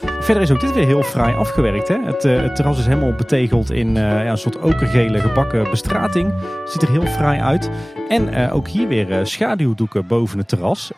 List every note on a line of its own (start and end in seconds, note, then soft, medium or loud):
0.02 0.79 D2 medium
0.02 0.60 D4 medium
0.02 0.62 F#4 medium
0.02 0.60 A4 medium
0.08 0.54 D5 medium
0.55 0.66 D5 medium
0.61 0.97 D4 medium
0.61 0.96 F#4 medium
0.61 0.96 A4 medium
0.61 0.95 C#5 medium
0.66 1.01 C#5 medium
0.96 1.76 D4 soft
0.96 1.78 F#4 soft
0.96 1.78 C#5 soft
1.02 1.07 B4 medium
1.20 1.43 A1 medium
1.24 2.42 C#5 medium
1.55 1.70 A1 medium
1.76 2.12 D4 medium
1.76 2.12 F#4 medium
1.76 2.12 A4 medium
1.76 2.10 C#5 medium
2.12 2.35 D4 soft
2.12 2.35 F#4 soft
2.12 2.35 C#5 medium
2.35 3.12 C#2 medium
2.35 2.92 E4 medium
2.35 2.93 F#4 medium
2.35 2.91 A#4 medium
2.35 2.93 C#5 medium
2.39 4.44 F#5 medium
2.92 3.29 E4 medium
2.92 3.28 F#4 medium
2.92 3.27 A#4 medium
2.92 3.27 C#5 medium
3.28 4.08 E4 soft
3.28 4.10 F#4 soft
3.28 4.09 C#5 soft
3.52 3.75 C#2 medium
3.88 4.03 C#2 medium
4.09 4.45 E4 medium
4.09 4.44 F#4 medium
4.09 4.44 A#4 medium
4.09 4.43 C#5 medium
4.44 4.68 E4 soft
4.44 4.67 F#4 soft
4.44 4.67 C#5 medium
4.67 5.45 B1 medium
4.67 5.26 D4 medium
4.67 5.26 F#4 medium
4.67 5.25 A4 medium
4.67 5.26 B4 medium
4.71 5.18 E5 medium
5.20 5.66 D5 medium
5.26 5.62 D4 medium
5.26 5.60 F#4 medium
5.26 5.62 A4 medium
5.26 5.59 B4 medium
5.61 6.42 D4 soft
5.61 6.42 F#4 soft
5.61 6.43 B4 soft
5.65 5.71 C#5 medium
5.85 6.08 F#2 medium
5.90 7.08 D5 medium
6.20 6.35 F#2 medium
6.42 6.78 D4 medium
6.42 6.78 F#4 medium
6.42 6.78 A4 medium
6.42 6.77 B4 medium
6.78 7.00 D4 soft
6.78 7.01 F#4 soft
6.78 7.02 B4 medium
7.01 7.78 A1 medium
7.01 7.60 D4 medium
7.01 7.61 E4 medium
7.01 7.59 G4 medium
7.01 7.62 A4 medium
7.06 9.11 G5 medium
7.60 7.96 D4 medium
7.60 7.96 E4 medium
7.60 7.96 G4 soft
7.60 7.95 A4 medium
7.96 8.18 D4 soft
7.96 8.17 E4 soft
7.96 8.18 A4 medium
8.17 8.41 A1 medium
8.17 8.77 C#4 medium
8.17 8.78 E4 medium
8.17 8.75 G4 medium
8.17 8.79 A4 medium
8.54 8.69 E2 medium
8.77 9.12 C#4 medium
8.77 9.12 E4 medium
8.77 9.12 G4 medium
8.77 9.10 A4 medium
9.12 9.30 C#4 soft
9.12 9.30 E4 soft
9.12 9.30 A4 medium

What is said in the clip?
Verder is ook dit weer heel fraai afgewerkt. Hè? Het, uh, het terras is helemaal betegeld in uh, ja, een soort okergele gebakken bestrating. Ziet er heel fraai uit. En uh, ook hier weer schaduwdoeken boven het terras.